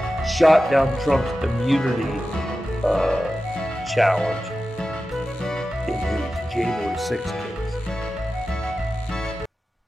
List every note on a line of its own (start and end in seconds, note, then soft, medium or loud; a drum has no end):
0.00 0.12 A1 medium
0.00 0.21 F#5 loud
0.00 bombo rim medium
0.00 high timbale medium
0.00 short guiro medium
0.17 0.30 E1 loud
0.17 0.34 E5 loud
0.17 bombo low medium
0.17 bombo rim medium
0.17 high conga soft
0.17 high timbale medium
0.17 long guiro medium
0.34 0.63 F#5 loud
0.48 0.70 B3 medium
0.48 0.70 E4 medium
0.48 0.70 G#4 medium
0.48 bombo rim medium
0.48 high conga medium
0.48 high timbale medium
0.48 short guiro medium
0.64 0.79 C#5 medium
0.64 bombo rim medium
0.64 high timbale medium
0.64 short guiro medium
0.78 1.03 G#1 medium
0.78 0.98 C#5 medium
0.78 bombo rim medium
0.78 high conga soft
0.78 low conga medium
0.78 high timbale medium
0.78 long guiro medium
0.96 1.11 B4 medium
1.09 1.35 G#1 medium
1.09 1.31 B3 medium
1.09 1.31 E4 medium
1.09 1.32 G#4 medium
1.09 1.16 C5 medium
1.09 bombo low medium
1.09 bombo rim medium
1.09 high conga medium
1.09 high timbale medium
1.09 short guiro medium
1.15 1.44 B4 medium
1.25 bombo rim medium
1.25 high timbale medium
1.25 short guiro medium
1.41 1.54 E1 loud
1.41 1.61 C#5 loud
1.41 bombo low medium
1.41 bombo rim medium
1.41 high conga soft
1.41 low conga medium
1.41 high timbale medium
1.41 long guiro medium
1.59 1.88 B4 medium
1.71 1.93 B3 medium
1.71 1.93 E4 medium
1.71 1.94 G#4 medium
1.71 bombo rim medium
1.71 high conga medium
1.71 high timbale loud
1.71 short guiro medium
1.87 1.95 B4 medium
1.87 bombo rim medium
1.87 high timbale loud
1.87 short guiro medium
2.02 2.27 G#1 medium
2.02 2.32 G#4 medium
2.02 bombo rim medium
2.02 high conga soft
2.02 low conga medium
2.02 high timbale loud
2.02 long guiro medium
2.19 low timbale loud
2.33 2.58 G#1 medium
2.33 2.54 B3 medium
2.33 2.55 E4 medium
2.33 2.55 F#4 medium
2.33 bombo low medium
2.33 bombo rim medium
2.33 high conga medium
2.33 low timbale medium
2.33 short guiro medium
2.48 bombo rim medium
2.48 low timbale medium
2.48 short guiro medium
2.64 3.14 A1 medium
2.64 2.80 A4 medium
2.64 high conga soft
2.64 high timbale medium
2.64 long guiro medium
2.83 2.99 B4 medium
2.94 3.16 C#4 medium
2.94 3.17 E4 medium
2.94 3.17 A4 medium
2.94 3.30 C#5 medium
2.94 high conga medium
2.94 high timbale medium
2.94 short guiro medium
3.10 high timbale medium
3.10 short guiro medium
3.25 3.50 A1 medium
3.25 3.42 E5 loud
3.25 high conga soft
3.25 high timbale medium
3.25 long guiro medium
3.43 3.60 F#5 medium
3.55 3.81 C#2 medium
3.55 3.77 C#4 medium
3.55 3.77 E4 medium
3.55 3.77 A4 medium
3.55 3.73 E5 medium
3.55 high conga medium
3.55 high timbale medium
3.55 short guiro medium
3.71 3.88 F#5 medium
3.71 high timbale medium
3.71 short guiro medium
3.86 4.36 A1 medium
3.86 3.95 E5 loud
3.86 high conga soft
3.86 high timbale medium
3.86 long guiro medium
4.04 4.32 E5 medium
4.04 4.09 F#5 medium
4.16 4.39 C#4 medium
4.16 4.39 E4 medium
4.16 4.39 A4 medium
4.16 high conga medium
4.16 high timbale medium
4.16 short guiro medium
4.32 4.41 C#5 medium
4.32 high timbale medium
4.32 short guiro medium
4.47 4.73 A1 medium
4.47 4.92 A4 medium
4.47 high conga soft
4.47 high timbale medium
4.47 long guiro medium
4.78 5.04 C#2 medium
4.78 5.00 C#4 medium
4.78 5.00 E4 medium
4.78 5.00 A4 medium
4.78 high conga medium
4.78 high timbale medium
4.78 short guiro medium
4.93 high timbale medium
4.93 short guiro medium
5.09 5.59 B1 medium
5.09 5.25 B4 medium
5.09 high conga soft
5.09 high timbale medium
5.09 long guiro medium
5.26 5.32 C#5 medium
5.39 5.62 D4 medium
5.39 5.62 F#4 medium
5.39 5.62 B4 medium
5.39 5.74 D5 medium
5.39 high conga medium
5.39 high timbale medium
5.39 short guiro medium
5.56 high timbale medium
5.56 short guiro medium
5.71 5.96 B1 medium
5.71 5.90 E5 medium
5.71 high conga soft
5.71 high timbale medium
5.71 long guiro medium
5.88 6.06 F#5 medium
6.02 6.27 D2 medium
6.02 6.24 D4 medium
6.02 6.24 F#4 medium
6.02 6.24 B4 medium
6.02 6.18 E5 medium
6.02 high conga medium
6.02 high timbale medium
6.02 low timbale medium
6.02 short guiro medium
6.17 6.26 D5 medium
6.17 high timbale medium
6.17 short guiro medium
6.33 6.82 E2 medium
6.33 6.41 E5 medium
6.33 high conga soft
6.33 high timbale medium
6.33 long guiro medium
6.51 6.78 F#5 medium
6.63 6.85 E4 medium
6.63 6.86 G#4 medium
6.63 6.86 B4 medium
6.63 high conga medium
6.63 high timbale medium
6.63 short guiro medium
6.79 6.94 F#5 loud
6.79 high timbale medium
6.79 short guiro medium
6.94 7.19 E2 medium
6.94 7.38 B4 medium
6.94 high conga soft
6.94 high timbale medium
6.94 long guiro medium
7.25 7.50 G#2 medium
7.25 7.47 E4 medium
7.25 7.47 G#4 medium
7.25 7.47 D5 medium
7.25 high conga medium
7.25 high timbale medium
7.25 low timbale medium
7.25 short guiro medium
7.40 high timbale medium
7.40 short guiro medium
7.56 8.05 A1 medium
7.56 7.71 A4 medium
7.56 high conga soft
7.56 high timbale medium
7.56 long guiro medium
7.72 7.78 B4 medium
7.86 8.08 E4 medium
7.86 8.08 A4 medium
7.86 8.08 C#5 medium
7.86 8.20 C#5 medium
7.86 high conga medium
7.86 high timbale medium
7.86 short guiro medium
8.02 high timbale medium
8.02 short guiro medium
8.17 8.42 A1 medium
8.17 8.33 E5 medium
8.17 high conga soft
8.17 high timbale medium
8.17 long guiro medium
8.33 8.47 F#5 medium
8.47 8.72 C#2 medium
8.47 8.69 E4 medium
8.47 8.69 A4 medium
8.47 8.70 C#5 medium
8.47 8.54 E5 medium
8.47 high conga medium
8.47 high timbale medium
8.47 short guiro medium
8.63 8.79 F#5 medium
8.63 high timbale medium
8.63 short guiro medium
8.78 9.27 A1 medium
8.78 8.94 E5 medium
8.78 high conga soft
8.78 high timbale medium
8.78 long guiro medium
9.08 9.31 E4 medium
9.08 9.31 A4 medium
9.08 9.31 C#5 medium
9.08 high conga medium
9.08 high timbale medium
9.08 short guiro medium
9.23 9.30 C#5 medium
9.23 high timbale medium
9.23 short guiro medium
9.40 9.46 A1 medium
9.40 9.46 A4 medium
9.40 high conga soft
9.40 high timbale medium
9.40 long guiro medium